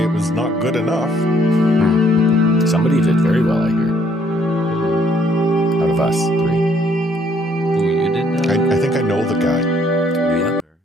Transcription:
ambient pad
Already playing: E3 A3 B3 D4 D5
0.45 F#4
3.11 G4
3.58 C#5
3.85 C#4
6.63 B3
7.36 D4
7.87 D5

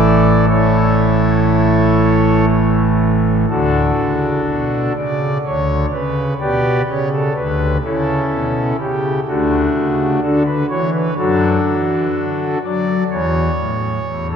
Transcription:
pipe organ
Already playing: A1 A2 E3 A3 E4 A4 D5
0.48 E4 A4 C#5
3.49 D2 D3 D4 F#4 A4
3.99 C#3
4.48 B2
4.96 C#3 D5
5.46 D2 D3 C#5
5.93 C#3 B4
6.40 B2 G4 B4 D5
6.88 C#3 C#5
7.13 A4
7.36 D2 D3 B4
7.83 C#3 C#4 E4 A4
8.32 B2
8.80 C#3 G4
9.28 D2 D3 A3 D4 F#4
9.75 C#3
10.22 D3 D4 F#4 A4
10.45 B4
10.70 E3 C#5
10.94 B4
11.18 F#2 F#3 D4 F#4 A4
11.67 E3
12.14 D3
12.63 F#3 D5
13.10 E2 E3 C#5
13.58 A2
14.06 E2
14.30 A4

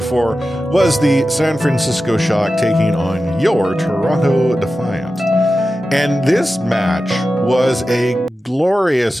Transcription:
harp
Already playing: E2 G#3 B3 C#5 D#5
0.05 B2
0.30 C#3
0.41 C#5
0.53 B2
0.80 A2 B4
1.05 A3
1.34 C#4
1.60 E3 A4
1.89 F#3
2.18 E3
2.46 A3 E5
2.73 E3
3.00 C#4
3.27 E3
3.52 F#3
3.65 D#5
3.77 E3
4.03 B2
4.29 A3
4.57 C#4
4.81 F#3
5.06 G#3
5.19 E5
5.32 F#3
5.58 A3
5.83 F#3
6.10 C#4
6.35 F#3
6.61 G#3
6.72 D#5
6.86 F#3
7.10 B2 C#5
7.37 G#3
7.63 E4
7.88 B3 B4
8.15 C#4

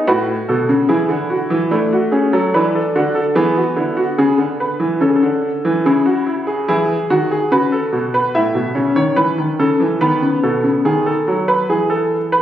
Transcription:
grand piano
0.07 A2 F#4 B4
0.49 B2 A4
0.69 C#3
0.89 E3 E4 G#4
1.09 D3
1.30 F#4
1.50 E3
1.71 A3 D4 E4
1.93 F#4
2.12 C#4 G#4
2.33 F#3 A4
2.54 E3 D4 B4
2.75 A4
2.96 D3 F#4
3.15 A4
3.35 E3 B3 G#4
3.56 F#4
3.76 D3 E4
3.97 F#4
4.18 C#3 G#4
4.38 D3
4.60 B4
4.80 E3
5.01 C#3 C#4 A4
5.09 G#4
5.16 A4
5.23 D3
5.65 E3
5.86 C#3 E4 G#4
6.06 F#4
6.26 E4
6.47 G#4
6.68 E3 E4 G#4
7.10 D#3 F#4
7.31 G#4
7.52 C#3 F#4 B4
7.72 A4
7.92 B2
8.14 B4
8.35 A2 E4 E5
8.55 B2
8.75 C#3 C#4
8.96 D#3 C#5
9.16 E3 B4
9.38 D#3
9.59 C#3 A4
9.80 E3
10.01 D#3 B3 B4
10.22 C#3
10.43 B2 A4
10.64 C#3
10.85 D#3 G#4
11.06 A4
11.28 F#3
11.48 B4
11.70 E3 G#4
11.90 A4
12.32 B4

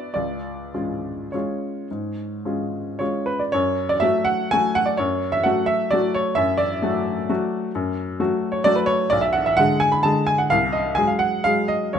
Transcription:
upright piano
Already playing: B3 D4 F#4 D5
0.14 C#2 D5
0.74 G#3 C#4 F4
1.32 G#3 C#4 F4 C#5
1.91 G#2
2.45 G#3 C#4 F4
2.99 G#3 C#4 F4 C#5
3.26 B4
3.39 D5
3.52 F#2 C#5
3.89 D5
4.00 F#3 A3 F#4 E5
4.25 F#5
4.51 F#3 A3 F#4 G#5
4.75 F#5
4.86 D5
4.97 F#2 C#5
5.32 E5
5.43 F#3 A3 F#4 F#5
5.66 E5
5.91 F#3 A3 F#4 D5
6.14 C#5
6.35 F#2 E5
6.58 D5
6.82 F#3 A3 F#4
7.29 F#3 A3 F#4
7.75 F#2
8.20 F#3 A3 F#4
8.52 C#5
8.64 F#3 A3 F#4 D5
8.75 B4
8.86 C#5
9.10 B1 D5
9.21 E5
9.33 F#5
9.46 E5
9.57 D3 G#3 G#4 F#5
9.80 G#5
9.92 B5
10.03 D3 G#3 G#4 A5
10.27 G#5
10.38 F#5
10.50 C2 F5
10.73 D#5
10.95 F#3 G#3 G#4 G#5
11.07 F5
11.19 F#5
11.44 F#3 G#3 G#4 F5
11.68 D#5
11.93 C#2 C#5

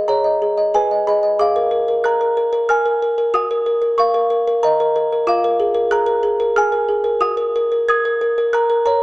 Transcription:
music box
Already playing: D#5
0.08 G#4 C#5 A#5
0.24 D#5
0.42 G#4
0.58 D#5
0.74 G#4 B4 G#5
0.91 D#5
1.07 G#4 D#5 B5
1.23 D#5
1.39 G#4 F5 D6
1.56 A#4
1.71 A#4
1.88 A#4
2.04 A#4 A#5 F#6
2.21 A#4
2.37 A#4
2.53 A#4
2.69 A#4 G#5 F6
2.86 A#4
3.02 A#4
3.18 A#4
3.34 F#4 F#5 D#6
3.51 A#4
3.66 A#4
3.82 A#4
3.98 A#4 F5 C#6
4.14 A#4
4.30 A#4
4.47 A#4
4.63 A#4 D#5 A#5
4.80 A#4
4.96 A#4
5.12 A#4
5.27 F4 F5 D6
5.44 A#4
5.60 G#4
5.74 A#4
5.91 G#4 A#5 F#6
6.06 A#4
6.23 G#4
6.40 A#4
6.56 G#4 G#5 F6
6.72 A#4
6.88 G#4
7.04 A#4
7.21 F#4 F#5 D#6
7.37 A#4
7.56 A#4
7.72 A#4
7.88 A#4 D#6 G#6
8.05 A#4
8.21 A#4
8.38 A#4
8.53 A#4 A#5 F#6
8.70 A#4
8.86 A#4 C#5 A#5

